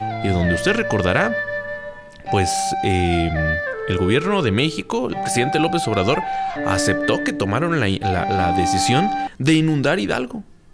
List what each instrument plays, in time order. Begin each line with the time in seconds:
Already playing: guzheng A2, dizi G5
0.11 dizi F5
0.47 dizi D5
0.82 dizi D5
2.26 guzheng G3, dizi G5
2.99 dizi F5
3.35 dizi D5
3.67 dizi C5
3.73 dizi A4
5.12 guzheng G3, dizi G5
5.85 dizi F5
6.15 dizi A5
6.23 dizi G5
6.50 dizi F5
6.55 guzheng D3, dizi D5
8.03 dizi G5
8.12 dizi F5
8.16 guzheng G3, dizi G5
8.36 guzheng D4
8.54 guzheng G4
8.72 guzheng A4
8.91 guzheng D5